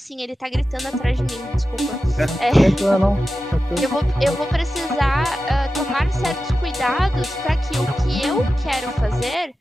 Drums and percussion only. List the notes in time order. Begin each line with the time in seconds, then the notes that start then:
0.55 kick
0.79 open hi-hat
1.04 kick
1.29 open hi-hat
1.54 kick
1.78 open hi-hat
2.03 kick
2.28 open hi-hat
2.53 kick
2.78 open hi-hat
3.02 kick
3.27 open hi-hat
3.52 kick
3.77 open hi-hat
4.02 kick
4.26 open hi-hat
4.51 kick
4.76 open hi-hat
5.01 kick
5.25 open hi-hat
5.50 kick
5.75 open hi-hat
6.00 kick
6.25 open hi-hat
6.50 kick
6.74 open hi-hat
6.99 kick
7.24 open hi-hat
7.49 kick
7.74 open hi-hat
7.98 kick
8.23 open hi-hat
8.48 kick
8.73 open hi-hat
8.98 kick
9.22 open hi-hat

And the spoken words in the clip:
Sim, ele tá gritando atrás de mim, desculpa. É, não. Tranquilo. eu, vou, eu vou precisar ah, tomar certos cuidados para que o que eu quero fazer